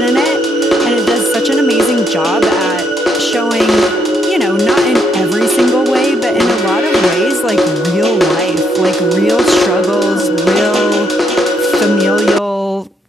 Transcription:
Already playing: analog synth pad D4 E4 A4 B4 C#5, synth texture F#6
0.07 closed hi-hat, open hi-hat
0.17 snare
0.26 closed hi-hat
0.44 closed hi-hat
0.62 closed hi-hat
0.71 snare
0.80 snare, closed hi-hat
0.97 closed hi-hat, open hi-hat
1.07 snare
1.16 closed hi-hat
1.26 closed hi-hat
1.34 analog synth pad D5, closed hi-hat
1.43 closed hi-hat
1.52 closed hi-hat
1.70 closed hi-hat
1.80 snare
1.88 closed hi-hat
1.97 closed hi-hat
2.06 closed hi-hat
2.24 snare, closed hi-hat
2.42 snare, closed hi-hat
2.52 snare
2.61 snare, closed hi-hat
2.70 closed hi-hat
2.78 closed hi-hat
2.97 closed hi-hat, open hi-hat
3.06 snare
3.15 closed hi-hat
3.33 closed hi-hat
3.51 analog synth pad D#4 F4 F#4 G#4 C#5, closed hi-hat
3.60 snare
3.69 snare, closed hi-hat
3.74 snare, closed hi-hat
3.78 snare, closed hi-hat
3.83 snare, closed hi-hat
3.87 closed hi-hat
4.05 closed hi-hat
4.15 closed hi-hat
4.23 closed hi-hat
4.33 closed hi-hat
4.41 closed hi-hat
4.59 closed hi-hat
4.69 snare
4.77 snare, closed hi-hat
4.87 closed hi-hat
4.95 snare, closed hi-hat
5.13 snare, closed hi-hat
5.32 closed hi-hat
5.41 snare
5.49 snare, closed hi-hat
5.59 snare
5.67 closed hi-hat
5.86 closed hi-hat, open hi-hat
5.95 snare
6.04 closed hi-hat
6.22 closed hi-hat
6.40 snare, closed hi-hat, reverse cymbal
6.49 snare, closed hi-hat
6.58 closed hi-hat
6.67 closed hi-hat
6.76 closed hi-hat
6.86 closed hi-hat
6.94 snare, closed hi-hat
7.04 snare, closed hi-hat
7.12 analog synth pad D#4 E4 B4, synth texture F#6, closed hi-hat
7.22 closed hi-hat
7.30 closed hi-hat
7.48 closed hi-hat
7.58 snare, closed hi-hat
7.67 closed hi-hat
7.76 closed hi-hat
7.85 closed hi-hat
8.02 snare, closed hi-hat
8.21 snare, closed hi-hat
8.30 snare
8.39 snare, closed hi-hat
8.48 closed hi-hat
8.57 closed hi-hat
8.75 closed hi-hat, open hi-hat
8.85 snare
8.93 closed hi-hat
9.11 closed hi-hat
9.29 closed hi-hat
9.39 snare
9.48 snare, closed hi-hat
9.52 snare, closed hi-hat
9.57 snare, closed hi-hat
9.61 snare, closed hi-hat
9.66 closed hi-hat
9.84 closed hi-hat
9.93 closed hi-hat
10.02 closed hi-hat
10.11 closed hi-hat
10.20 closed hi-hat
10.38 closed hi-hat
10.47 snare, closed hi-hat
10.55 snare, closed hi-hat
10.65 closed hi-hat
10.74 snare, closed hi-hat
10.91 snare, closed hi-hat
11.10 closed hi-hat
11.19 snare
11.28 snare, closed hi-hat
11.37 snare
11.46 analog synth pad D4 E4 A4, closed hi-hat
11.64 closed hi-hat, open hi-hat
11.73 snare
11.82 closed hi-hat
12.00 closed hi-hat
12.18 closed hi-hat
12.28 snare

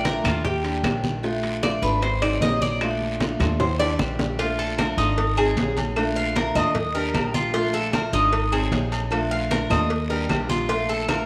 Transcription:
Already playing: upright bass A#1
0.05 steel-string acoustic guitar F3 A3 D4 F4, cuban tres A#4, high bongo, high conga, high timbale, low timbale, short guiro
0.24 upright bass D#2, steel-string acoustic guitar A3 D4 F4, cuban tres F4, high conga, low conga, high timbale, short guiro, claves
0.44 cuban tres G4, muted steel-string acoustic guitar stroke, high bongo, high conga, low conga, long guiro
0.64 steel-string acoustic guitar G3 D4 G4, high bongo, high conga, high timbale
0.83 upright bass A#1, steel-string acoustic guitar D#3 G3 D4 G4, high bongo, low bongo, high conga, high timbale, low timbale, short guiro, claves
1.04 high bongo, high conga, short guiro
1.23 steel-string acoustic guitar F3 A3 D4 F4, high bongo, high conga, long guiro
1.43 high bongo, high conga, high timbale
1.63 steel-string acoustic guitar F3 A3 D4 F4, cuban tres D5, high bongo, high conga, high timbale, low timbale, short guiro, claves
1.82 upright bass G#1, steel-string acoustic guitar A3 D4 F4, cuban tres B4, short guiro
2.02 cuban tres C5, muted steel-string acoustic guitar stroke, high bongo, high conga, high timbale, long guiro
2.22 steel-string acoustic guitar F#3 C4 D#4 G#4, cuban tres D5, high bongo, high conga, high timbale, claves
2.41 upright bass A#1, steel-string acoustic guitar F#3 C4 D#4 G#4, cuban tres D#5, high bongo, low bongo, high conga, low timbale, short guiro
2.61 cuban tres D5, high bongo, high conga, short guiro
2.81 steel-string acoustic guitar F3 A3 D4 F4, high bongo, high conga, high timbale, long guiro, claves
3.00 high bongo, high conga
3.20 steel-string acoustic guitar F3 A3 D4 F4, high bongo, high conga, high timbale, low timbale, short guiro
3.40 upright bass D#2, steel-string acoustic guitar A3 D4 F4, high bongo, high conga, low conga, high timbale, short guiro, claves
3.60 cuban tres C5, muted steel-string acoustic guitar stroke, high bongo, high conga, low conga, high timbale, long guiro
3.79 steel-string acoustic guitar G3 D4 G4, cuban tres D5, low bongo, high conga, high timbale
3.99 upright bass A#1, steel-string acoustic guitar D#3 G3 D4 G4, low bongo, high conga, short guiro, claves
4.19 low bongo, high conga, low timbale, short guiro
4.39 steel-string acoustic guitar F3 A3 D4 F4, cuban tres F4, cowbell, high conga, long guiro
4.59 cuban tres A4, high conga
4.78 steel-string acoustic guitar F3 A3 D4 F4, cuban tres A#4, cowbell, high conga, low timbale, low agogo, short guiro, claves
4.97 upright bass G#1, steel-string acoustic guitar A3 D4 F4, cuban tres D#4, short guiro
5.18 muted steel-string acoustic guitar stroke, cowbell, high conga, low agogo, long guiro
5.37 steel-string acoustic guitar F#3 C4 D#4 G#4, cuban tres G#4, cowbell, high conga, low agogo, claves
5.57 upright bass A#1, steel-string acoustic guitar F#3 C4 D#4 G#4, cowbell, high conga, low timbale, short guiro
5.77 cowbell, high conga, low agogo, short guiro
5.96 steel-string acoustic guitar F3 A3 D4 F4, cowbell, high conga, low agogo, long guiro, claves
6.16 cuban tres F5, high conga
6.36 steel-string acoustic guitar F3 A3 D4 F4, cuban tres A#4, cowbell, high conga, low timbale, low agogo, short guiro
6.55 upright bass D#2, steel-string acoustic guitar A3 D4 F4, cuban tres D#5, high conga, low conga, low agogo, short guiro, claves
6.75 muted steel-string acoustic guitar stroke, cowbell, high conga, low conga, long guiro
6.95 steel-string acoustic guitar G3 D4 G4, cuban tres A#4, high conga, low agogo
7.14 upright bass A#1, steel-string acoustic guitar D#3 G3 D4 G4, cowbell, high conga, low timbale, low agogo, short guiro, claves
7.34 cuban tres F4, high conga, short guiro
7.53 steel-string acoustic guitar F3 A3 D4 F4, cuban tres F4, cowbell, high conga, long guiro
7.74 cuban tres A4, high conga
7.93 steel-string acoustic guitar F3 A3 D4 F4, cuban tres A#4, cowbell, high conga, low timbale, low agogo, short guiro, claves
8.13 upright bass G#1, steel-string acoustic guitar A3 D4 F4, cuban tres D#4, high conga, short guiro
8.32 muted steel-string acoustic guitar stroke, cowbell, high conga, low agogo, long guiro
8.52 steel-string acoustic guitar F#3 C4 D#4 G#4, cuban tres G#4, cowbell, high conga, low agogo, claves
8.72 upright bass A#1, steel-string acoustic guitar F#3 C4 D#4 G#4, cowbell, high conga, low timbale, short guiro
8.92 cowbell, low agogo, short guiro
9.11 steel-string acoustic guitar F3 A3 D4 F4, cowbell, high conga, low agogo, long guiro, claves
9.31 cuban tres F5, high conga
9.50 steel-string acoustic guitar F3 A3 D4 F4, cuban tres A#4, cowbell, high conga, low timbale, low agogo, short guiro
9.70 upright bass D#2, steel-string acoustic guitar A3 D4 F4, cuban tres D#5, high conga, low conga, low agogo, short guiro, claves
9.90 muted steel-string acoustic guitar stroke, cowbell, long guiro
10.10 steel-string acoustic guitar G3 D4 G4, cuban tres A#4, high conga, low agogo
10.29 upright bass A#1, steel-string acoustic guitar D#3 G3 D4 G4, cowbell, high conga, low timbale, low agogo, short guiro, claves
10.49 cuban tres F4, high conga, short guiro
10.69 steel-string acoustic guitar F3 A3 D4 F4, cuban tres F4, cowbell, high conga, long guiro
10.89 cuban tres A4, high conga
11.08 steel-string acoustic guitar F3 A3 D4 F4, cuban tres A#4, cowbell, high conga, low timbale, low agogo, short guiro, claves

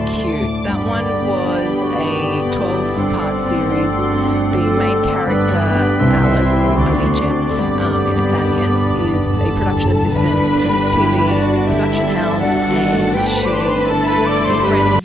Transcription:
Already playing: double bass section D2, cello section D2, grand piano D2 A2 A3 D4 A4, viola section F#3, bassoon A3, french horn section A3 D4, clarinet F#4, oboe D5, violin section D5 A5 C6
0.16 grand piano A3
0.29 violin section D6
0.41 grand piano A2
0.66 double bass section G1, grand piano G2, cello section G2, french horn section B3, bassoon B3, clarinet D5, oboe D5, violin section D5 G5 B5
0.94 grand piano D3
1.21 grand piano B3
1.44 viola section G3, grand piano D4
1.70 grand piano G4
1.82 viola section A3, clarinet F#4
1.94 grand piano D4
2.20 grand piano D3, viola section B3, clarinet G4
2.45 grand piano B3
2.59 viola section E4
2.69 grand piano D3
2.95 grand piano G2, timpani G2, french horn section C4 D4, bassoon C4, viola section D4, clarinet A4, violin section F#5 C6
3.20 grand piano D3
3.34 viola section B3
3.46 grand piano C4
3.72 viola section A3, grand piano D4
3.98 grand piano F#4
4.13 clarinet C4
4.26 grand piano D4
4.51 grand piano D3, clarinet A4
4.77 grand piano C4
5.03 grand piano D3
5.27 double bass section G1, grand piano G2, timpani G2, cello section G2, bassoon B3, french horn section B3, clarinet B4, oboe D5, violin section D5 G5 B5
5.50 grand piano B3
5.75 grand piano D4 G4
5.99 grand piano C2, double bass section C2, cello section C3, viola section G3, bassoon C4, french horn section C4 E4, oboe E5, violin section E5 C6
6.27 grand piano C4
6.37 clarinet E4
6.51 grand piano E4 G4
6.75 grand piano D2, double bass section D2, cello section D3, viola section B3, french horn section D4, clarinet F#4, oboe D5, violin section D5
7.04 grand piano A3
7.16 viola section A3
7.30 grand piano D4 C5
7.51 clarinet A4
7.56 double bass section G1, timpani G2, cello section G2, grand piano G2, viola section B3, bassoon B3, clarinet G4, violin section B5
7.66 timpani G2
7.74 timpani G2
7.82 timpani G2
7.86 grand piano D3
7.99 timpani G2
8.06 timpani G2
8.14 timpani G2, grand piano G3
8.33 timpani G2
8.42 timpani G2, french horn section B3, grand piano D4
8.50 timpani G2
8.58 timpani G2
8.67 timpani G2
8.72 timpani G2, grand piano B4
8.84 timpani G2
8.93 timpani G2
9.02 timpani G2, grand piano D4
9.10 timpani G2
9.19 timpani G2
9.27 timpani G2
9.31 grand piano D3, viola section A4, flute A5, violin section A5
9.36 timpani G2
9.46 timpani G2
9.53 timpani G2
9.62 timpani G2, grand piano G3
9.69 timpani G2
9.78 timpani G2
9.85 timpani G2
9.90 timpani G2, grand piano D3
10.02 timpani G2
10.15 double bass section G1, timpani G2, grand piano G2, violin section D4 B5, viola section B4, cello section B4, flute B5
10.42 grand piano D3
10.54 cello section D4
10.68 grand piano G3
10.92 grand piano D4, cello section E4, violin section G4
11.19 grand piano B4
11.29 viola section D4, cello section F#4, violin section F#4 D5, flute D5
11.44 grand piano D4
11.67 grand piano D3, violin section E4 E5, viola section E4, cello section G4, flute E5
11.92 grand piano G3
12.04 violin section D4, cello section A4
12.19 grand piano D3
12.39 grand piano G2, violin section D4 F#5, viola section F#4, flute F#5
12.67 grand piano D3
12.93 grand piano A3
13.14 violin section C4 G5, grand piano D4, viola section G4, cello section B4, flute G5
13.27 viola section A4, flute A5, violin section A5
13.38 viola section B4, flute B5, violin section B5
13.42 grand piano C5, flute D6
13.47 viola section D5, violin section D6
13.53 viola section C5, flute C6, violin section C6
13.61 viola section D5, flute D6, violin section D6
13.66 grand piano D4, viola section C5, flute C6, violin section C6
13.78 viola section B4, flute B5, violin section B5
13.88 grand piano D3, violin section E4 A5, viola section A4, cello section A4, flute A5
14.07 viola section B4, flute B5, violin section B5
14.17 grand piano A3
14.26 viola section D5, flute D6, violin section D6
14.41 grand piano D3
14.45 viola section C5, flute C6, violin section C6
14.64 double bass section G1, grand piano G2, violin section D4 B5, cello section G4, viola section B4, flute B5
14.93 grand piano D3

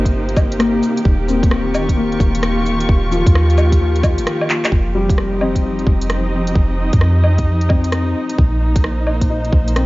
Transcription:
Already playing: 808-style bass G1, string section C3 A#3 D#4 G4 C5
0.05 kick, closed hi-hat
0.29 closed hi-hat
0.36 kick, cabasa, low woodblock
0.52 closed hi-hat
0.59 felt piano A#3, cross-stick, closed hi-hat
0.83 cabasa
0.97 closed hi-hat
1.05 808-style bass D#1, string section D#3, kick
1.28 felt piano C4, cabasa
1.43 string section C#6, kick, closed hi-hat
1.50 string section F4, cross-stick
1.75 cabasa, low woodblock
1.89 kick, closed hi-hat
1.97 felt piano A#3
2.12 closed hi-hat
2.20 808-style bass D#1, kick, cabasa
2.35 closed hi-hat
2.43 cross-stick, closed hi-hat
2.66 cabasa
2.81 closed hi-hat
2.89 808-style bass D#1, kick
3.11 felt piano F3, cabasa
3.26 808-style bass D#2, kick, closed hi-hat
3.35 cross-stick
3.50 closed hi-hat, cabasa
3.58 cabasa, low woodblock
3.72 kick, closed hi-hat
3.96 closed hi-hat
4.03 kick, cabasa, low woodblock
4.18 808-style bass G1, closed hi-hat
4.27 cross-stick, closed hi-hat
4.41 low woodblock
4.50 clap, cabasa
4.65 clap, closed hi-hat, low woodblock
4.72 808-style bass F1, string section F3, kick
4.93 felt piano G3, string section C4
5.10 kick, closed hi-hat
5.18 cross-stick
5.28 string section D#4
5.36 string section D#5
5.41 felt piano C4, low woodblock
5.55 kick, closed hi-hat
5.79 closed hi-hat
5.86 808-style bass F1, kick
6.01 closed hi-hat
6.10 cross-stick, closed hi-hat
6.47 closed hi-hat
6.55 808-style bass F1, kick
6.93 808-style bass F2, kick, closed hi-hat
7.01 cross-stick
7.24 low woodblock
7.38 kick, closed hi-hat
7.61 closed hi-hat
7.69 felt piano C4, kick, low woodblock
7.84 closed hi-hat
7.92 cross-stick, closed hi-hat
8.29 closed hi-hat
8.38 808-style bass A#1, string section A#2, kick
8.61 string section A#3
8.76 kick, closed hi-hat
8.82 string section C5, cross-stick
9.07 low woodblock
9.21 kick, closed hi-hat
9.29 felt piano D#4
9.45 closed hi-hat
9.53 808-style bass A#1, kick
9.68 closed hi-hat
9.76 felt piano C4, cross-stick, closed hi-hat

